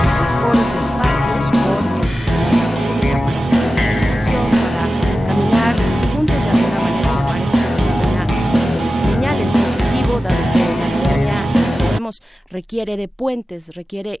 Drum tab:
CC |--------|x-------|--------|--------|
HH |xxxxxxxx|--o-o-o-|o-o-o-o-|o-o-o-o-|
SD |--o---o-|--o---o-|--o---o-|--o---o-|
BD |o---o---|oo--o--o|oo--o--o|oo--o--o|

CC |--------|--------|
HH |o-o-o-o-|o-o-o-o-|
SD |--o---o-|--o---o-|
BD |oo--o--o|oo--o--o|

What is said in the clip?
eh, foros y espacios con el Senado de la República para su actualización, para caminar juntos de alguna manera. Me parece que es una buena eh, señal, es positivo, dado que la academia, y lo sabemos, requiere de puentes, requiere